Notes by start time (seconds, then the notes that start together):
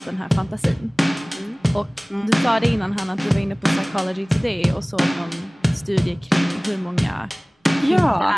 0.31 kick, closed hi-hat
0.64 kick, closed hi-hat
0.99 snare, closed hi-hat
1.17 closed hi-hat
1.32 closed hi-hat
1.65 kick, closed hi-hat
1.98 closed hi-hat
2.32 snare, closed hi-hat
2.65 kick, closed hi-hat
2.98 closed hi-hat
3.18 snare
3.31 kick, closed hi-hat
3.65 snare, closed hi-hat
3.84 closed hi-hat
3.98 closed hi-hat
4.31 kick, closed hi-hat
4.64 kick, closed hi-hat
4.99 snare, closed hi-hat
5.32 closed hi-hat
5.64 kick, closed hi-hat
5.97 kick, closed hi-hat
6.32 snare, closed hi-hat
6.50 closed hi-hat
6.65 closed hi-hat
6.98 kick, closed hi-hat
7.31 closed hi-hat
7.65 snare, closed hi-hat
7.98 kick, closed hi-hat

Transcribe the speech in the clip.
den här fantasin. Mm. Och Mm. du sa det innan Hanna att du var inne på Psychology Today och såg någon studie kring hur många kvinnor Ja.